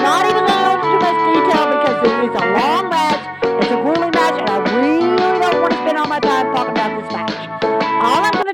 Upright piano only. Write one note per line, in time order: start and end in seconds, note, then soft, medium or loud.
0.00 0.78 A3 medium
0.00 0.79 D4 medium
0.00 0.79 F#4 medium
0.00 0.82 A4 medium
1.34 1.90 A3 medium
1.34 1.90 D4 medium
1.34 1.90 F#4 medium
1.34 1.90 A4 medium
2.03 2.88 A#3 medium
2.03 2.88 C#4 medium
2.03 2.88 F#4 medium
2.03 2.13 A4 medium
2.11 2.92 A#4 medium
3.42 3.99 A#3 medium
3.42 3.99 C#4 medium
3.42 3.99 F#4 medium
3.42 3.99 A#4 medium
4.13 4.98 B3 medium
4.13 4.98 D4 medium
4.13 4.98 F#4 medium
4.13 4.98 B4 medium
5.51 6.08 B3 medium
5.51 6.08 D4 medium
5.51 6.08 F#4 medium
5.51 6.08 B4 medium
6.22 7.07 A3 medium
6.22 6.31 C4 medium
6.22 7.07 E4 medium
6.22 7.07 A4 medium
6.29 7.10 C#4 medium
7.62 8.18 A3 medium
7.62 8.18 C#4 medium
7.62 8.18 E4 medium
7.62 8.19 A4 medium
8.33 8.43 B3 medium
8.33 8.43 D4 medium
8.33 8.43 F#4 medium
8.33 8.41 A#4 medium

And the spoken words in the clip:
not even going to go into too much detail because it's a long match. It's a grueling match, and I really don't want to spend all my time talking about this match. All I'm going